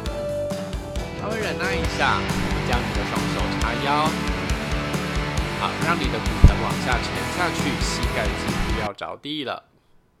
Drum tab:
CC |----------------|x---------------|----------------|----------------|
HH |o-o-o-o---------|----o---o---o---|o---o---o---o---|o---o---o---o---|
SD |----o---o--oo-o-|----o-------o---|----o-------o---|----o-------o---|
T2 |----------o-----|----------------|----------------|----------------|
FT |---------------o|----------------|----------------|----------------|
BD |o-----o-o-------|o-----o-o-o---o-|o-----o-o-o---o-|o-----o-o-o---o-|

CC |----------------|
HH |o---o---o---o---|
SD |----o-------o---|
T2 |----------------|
FT |----------------|
BD |------o-o-o---o-|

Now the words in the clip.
稍微忍耐一下，我们将你的双手叉腰，好，让你的骨盆往下沉下去，膝盖几乎要着地了。